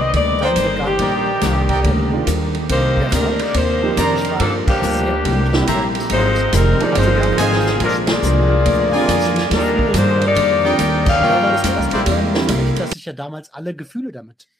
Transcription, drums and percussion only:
0.14 kick, ride
0.56 kick, hi-hat pedal, ride
0.99 kick, ride
1.41 kick, snare, hi-hat pedal, ride
1.69 kick, ride
1.84 kick, ride
2.27 kick, hi-hat pedal, ride
2.55 ride
2.69 kick, ride
2.97 kick
3.12 kick, hi-hat pedal, ride
3.39 ride
3.54 kick, ride
3.97 kick, hi-hat pedal, ride
4.25 ride
4.40 kick, ride
4.68 kick, crash
4.82 hi-hat pedal
5.25 kick, ride
5.53 snare
5.67 kick, hi-hat pedal, ride
5.95 ride
6.10 kick, ride
6.53 kick, hi-hat pedal, ride
6.80 ride
6.95 kick, ride
7.23 ride
7.38 kick, hi-hat pedal, ride
7.53 snare
7.66 snare
7.80 kick, ride
8.07 snare, ride
8.23 hi-hat pedal
8.66 kick, ride
9.09 kick, hi-hat pedal, ride
9.23 snare
9.36 snare, ride
9.51 kick, snare, ride
9.79 kick
9.94 kick, hi-hat pedal, ride
10.21 ride
10.36 kick, ride
10.79 kick, hi-hat pedal, ride
11.06 kick, crash
11.64 kick, hi-hat pedal, ride
11.91 ride
12.06 kick, ride
12.34 snare
12.48 kick, hi-hat pedal, ride
12.76 ride

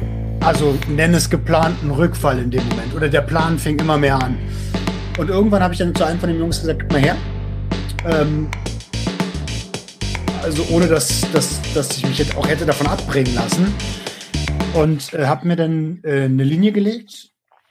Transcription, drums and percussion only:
0.42 snare
0.55 snare
0.82 finger snap
1.63 snare
2.58 snare
2.71 snare
3.39 snare
3.79 snare
4.21 finger snap
4.74 snare
4.87 snare
5.15 finger snap
5.96 snare
6.90 snare
7.03 snare
7.71 snare
7.99 finger snap
8.12 snare
8.53 finger snap
8.66 kick, closed hi-hat
8.80 closed hi-hat
8.93 open hi-hat
9.07 snare, closed hi-hat
9.20 kick, snare, closed hi-hat
9.34 closed hi-hat
9.48 open hi-hat
9.61 closed hi-hat
9.74 kick, closed hi-hat
9.88 closed hi-hat
10.01 open hi-hat
10.15 finger snap
10.28 kick, snare, closed hi-hat
10.42 closed hi-hat
10.55 open hi-hat
10.82 kick, closed hi-hat
10.96 closed hi-hat
11.10 open hi-hat
11.23 snare
11.36 kick, snare, closed hi-hat
11.50 closed hi-hat
11.64 open hi-hat
11.77 closed hi-hat
11.90 kick, closed hi-hat
12.04 snare, closed hi-hat
12.18 open hi-hat
12.31 finger snap, closed hi-hat
12.44 kick, snare, closed hi-hat
12.58 closed hi-hat
12.72 open hi-hat
12.85 finger snap
12.98 kick, closed hi-hat
13.12 closed hi-hat
13.25 open hi-hat
13.39 snare
13.52 kick, snare, closed hi-hat
13.67 closed hi-hat
13.80 open hi-hat
13.94 closed hi-hat
14.07 kick, closed hi-hat
14.21 closed hi-hat
14.34 open hi-hat
14.48 finger snap
14.60 kick, snare, closed hi-hat
14.75 closed hi-hat

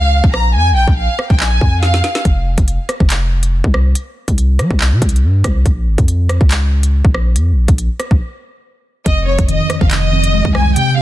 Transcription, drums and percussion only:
0.24 kick
0.34 cross-stick
0.88 kick
1.19 cross-stick
1.30 kick
1.40 clap
1.61 kick
1.83 snare
1.94 snare
2.04 snare
2.15 snare
2.25 kick, closed hi-hat
2.58 kick, closed hi-hat
2.68 closed hi-hat
2.89 cross-stick, closed hi-hat
3.00 kick
3.10 clap, closed hi-hat
3.43 closed hi-hat
3.64 kick
3.74 cross-stick
3.95 closed hi-hat
4.28 kick, closed hi-hat
4.38 closed hi-hat
4.59 cross-stick, closed hi-hat
4.71 kick
4.80 clap
5.02 kick, closed hi-hat
5.09 closed hi-hat
5.16 closed hi-hat
5.44 kick, cross-stick, closed hi-hat
5.66 kick, closed hi-hat
5.98 kick, closed hi-hat
6.08 closed hi-hat
6.29 cross-stick, closed hi-hat
6.41 kick
6.51 clap, closed hi-hat
6.83 closed hi-hat
7.05 kick
7.14 cross-stick
7.36 closed hi-hat
7.68 kick, closed hi-hat
7.78 closed hi-hat
8.00 cross-stick, closed hi-hat
8.11 kick
9.06 kick, closed hi-hat
9.38 kick, closed hi-hat
9.49 closed hi-hat
9.70 cross-stick, closed hi-hat
9.81 kick
9.91 clap, closed hi-hat
10.24 closed hi-hat
10.45 kick
10.55 cross-stick
10.76 closed hi-hat

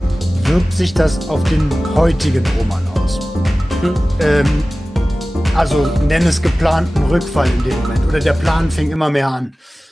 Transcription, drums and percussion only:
0.10 snare, closed hi-hat
0.21 open hi-hat, shaker
0.35 snare, closed hi-hat, shaker
0.45 kick, snare, clap, closed hi-hat, shaker
0.47 shaker
0.60 closed hi-hat
0.71 open hi-hat, shaker
0.86 shaker
0.96 kick, closed hi-hat, shaker
1.10 closed hi-hat
1.20 open hi-hat, shaker
1.36 shaker
1.46 kick, snare, clap, closed hi-hat, shaker
1.60 closed hi-hat, high woodblock
1.71 open hi-hat, shaker
1.85 closed hi-hat, high woodblock, shaker
1.96 kick, closed hi-hat, shaker
2.10 snare, closed hi-hat
2.21 snare, clap, open hi-hat, shaker
2.35 closed hi-hat, shaker
2.46 kick, snare, clap, closed hi-hat, shaker
2.60 closed hi-hat
2.71 open hi-hat, shaker
2.85 snare, shaker
2.95 kick, closed hi-hat, shaker
3.10 closed hi-hat
3.21 open hi-hat, shaker
3.36 shaker
3.46 kick, snare, clap, closed hi-hat, shaker
3.60 closed hi-hat, high woodblock
3.71 clap, open hi-hat, shaker
3.85 closed hi-hat, high woodblock, shaker
3.96 kick, closed hi-hat, shaker
4.10 snare, closed hi-hat
4.21 open hi-hat, shaker
4.35 snare, closed hi-hat, shaker
4.46 kick, snare, clap, closed hi-hat, shaker
4.60 closed hi-hat
4.71 open hi-hat, shaker
4.86 shaker
4.96 kick, closed hi-hat, shaker
5.10 closed hi-hat
5.21 open hi-hat, shaker
5.36 shaker
5.46 kick, snare, clap, closed hi-hat, shaker
5.60 closed hi-hat, high woodblock
5.71 open hi-hat, shaker
5.85 closed hi-hat, high woodblock, shaker
5.96 kick, closed hi-hat, shaker
6.10 snare, closed hi-hat
6.21 snare, clap, open hi-hat, shaker
6.35 closed hi-hat, shaker
6.46 kick, snare, clap, closed hi-hat, shaker
6.60 closed hi-hat
6.71 open hi-hat, shaker
6.84 snare, shaker
6.96 kick, closed hi-hat, shaker
7.10 closed hi-hat
7.21 open hi-hat, shaker
7.36 shaker
7.45 kick, snare, clap, closed hi-hat, shaker
7.60 closed hi-hat, high woodblock
7.71 clap, open hi-hat, shaker
7.85 closed hi-hat, high woodblock, shaker
7.96 kick, closed hi-hat, shaker
8.10 snare, closed hi-hat
8.21 open hi-hat, shaker
8.35 snare, closed hi-hat, shaker
8.46 kick, snare, clap, closed hi-hat, shaker
8.60 closed hi-hat
8.71 open hi-hat, shaker
8.86 shaker

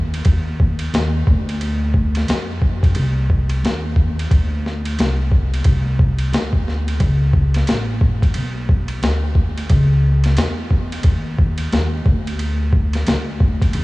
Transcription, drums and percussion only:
0.14 ride
0.25 kick, ride
0.60 kick
0.79 ride
0.94 snare, hi-hat pedal, ride
1.27 kick
1.49 ride
1.61 ride
1.94 kick
2.15 snare, ride
2.28 snare, hi-hat pedal, ride
2.62 kick
2.83 kick, ride
2.95 ride
3.30 kick
3.49 ride
3.65 snare, hi-hat pedal, ride
3.96 kick
4.19 ride
4.31 kick, ride
4.66 snare
4.85 ride
4.99 snare, hi-hat pedal, ride
5.32 kick
5.54 ride
5.64 kick, ride
5.99 kick
6.18 ride
6.33 snare, hi-hat pedal, ride
6.53 kick
6.68 snare
6.88 ride
7.00 kick, ride
7.33 kick
7.54 snare, ride
7.67 snare, hi-hat pedal, ride
8.01 kick
8.22 kick, ride
8.34 ride
8.69 kick
8.88 ride
9.03 snare, hi-hat pedal, ride
9.35 kick
9.58 ride
9.70 kick, ride
10.24 snare, ride
10.37 snare, hi-hat pedal, ride
10.71 kick
10.92 ride
11.03 kick, ride
11.39 kick
11.58 ride
11.72 snare, hi-hat pedal, ride
12.06 kick
12.27 ride
12.39 ride
12.73 kick
12.93 snare, ride
13.07 snare, hi-hat pedal, ride
13.40 kick
13.62 kick, ride
13.73 ride

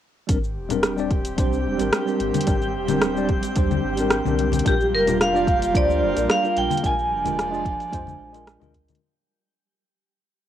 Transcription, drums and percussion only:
0.29 kick, closed hi-hat, cabasa
0.44 cabasa
0.70 closed hi-hat, low conga, cabasa
0.83 cross-stick, closed hi-hat, cabasa
0.98 cabasa
1.11 kick, closed hi-hat
1.25 closed hi-hat, cabasa
1.38 kick, closed hi-hat, cabasa
1.53 cabasa
1.79 closed hi-hat, cabasa
1.93 cross-stick, closed hi-hat, cabasa
2.08 cabasa
2.20 closed hi-hat
2.34 closed hi-hat, high conga, cabasa
2.41 closed hi-hat
2.47 kick, closed hi-hat, cabasa
2.62 cabasa
2.88 closed hi-hat, high conga, low conga, cabasa
3.02 cross-stick, closed hi-hat, cabasa
3.17 cabasa
3.29 kick, closed hi-hat
3.43 closed hi-hat, cabasa
3.56 kick, closed hi-hat, cabasa
3.71 high conga, cabasa
3.97 closed hi-hat, cabasa
4.10 cross-stick, closed hi-hat, cabasa
4.25 high conga, low conga, cabasa
4.39 closed hi-hat
4.52 closed hi-hat, high conga, low conga, cabasa
4.59 closed hi-hat
4.66 kick, closed hi-hat, cabasa
4.81 cabasa
5.07 closed hi-hat, low conga, cabasa
5.21 cross-stick, closed hi-hat, cabasa
5.36 cabasa
5.47 kick, closed hi-hat
5.62 closed hi-hat, cabasa
5.75 kick, closed hi-hat, cabasa
5.90 cabasa
6.17 closed hi-hat, cabasa
6.30 cross-stick, closed hi-hat, cabasa
6.45 cabasa
6.57 closed hi-hat
6.70 closed hi-hat, high conga, cabasa
6.77 closed hi-hat
6.84 kick, closed hi-hat, cabasa
6.99 cabasa
7.25 closed hi-hat, high conga, low conga, cabasa
7.39 cross-stick, closed hi-hat, cabasa
7.54 cabasa
7.65 kick, closed hi-hat
7.80 closed hi-hat, cabasa
7.93 kick, closed hi-hat, cabasa
8.07 high conga, cabasa
8.34 closed hi-hat, cabasa
8.47 cross-stick, closed hi-hat, cabasa
8.61 high conga, low conga, cabasa
8.74 kick, closed hi-hat
8.88 closed hi-hat, high conga, low conga, cabasa
8.95 closed hi-hat

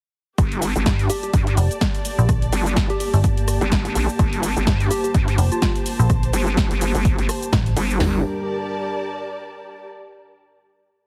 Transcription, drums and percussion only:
0.38 kick, cross-stick, closed hi-hat, shaker
0.52 closed hi-hat
0.62 open hi-hat, shaker
0.76 closed hi-hat, shaker
0.86 kick, snare, closed hi-hat, shaker
0.99 closed hi-hat
1.10 open hi-hat, shaker
1.23 closed hi-hat, shaker
1.33 kick, closed hi-hat, shaker
1.47 closed hi-hat
1.57 open hi-hat, shaker
1.71 closed hi-hat, shaker
1.81 kick, snare, closed hi-hat, shaker
1.95 closed hi-hat
2.05 open hi-hat, shaker
2.19 shaker
2.29 kick, cross-stick, closed hi-hat, shaker
2.42 closed hi-hat
2.53 open hi-hat, shaker
2.66 closed hi-hat, shaker
2.76 kick, snare, closed hi-hat, shaker
2.90 closed hi-hat
3.00 open hi-hat, shaker
3.14 open hi-hat, shaker
3.24 kick, closed hi-hat, shaker
3.37 closed hi-hat
3.48 cross-stick, open hi-hat, shaker
3.61 closed hi-hat, shaker
3.72 kick, snare, closed hi-hat, shaker
3.85 closed hi-hat
3.95 open hi-hat, shaker
4.09 shaker
4.19 kick, cross-stick, closed hi-hat, shaker
4.33 closed hi-hat
4.43 open hi-hat, shaker
4.57 closed hi-hat, shaker
4.67 kick, snare, closed hi-hat, shaker
4.80 closed hi-hat
4.91 open hi-hat, shaker
5.04 closed hi-hat, shaker
5.14 kick, closed hi-hat, shaker
5.28 closed hi-hat
5.38 open hi-hat, shaker
5.52 closed hi-hat, shaker
5.62 kick, snare, closed hi-hat, shaker
5.76 closed hi-hat
5.86 open hi-hat, shaker
6.00 shaker
6.10 kick, cross-stick, closed hi-hat, shaker
6.23 closed hi-hat
6.33 open hi-hat, shaker
6.47 closed hi-hat, shaker
6.57 kick, snare, closed hi-hat, shaker
6.71 closed hi-hat
6.81 open hi-hat, shaker
6.95 open hi-hat, shaker
7.05 kick, closed hi-hat, shaker
7.19 closed hi-hat
7.29 cross-stick, open hi-hat, shaker
7.42 closed hi-hat, shaker
7.53 kick, snare, closed hi-hat, shaker
7.66 closed hi-hat
7.77 open hi-hat, shaker
7.90 shaker
8.00 snare, floor tom, open hi-hat

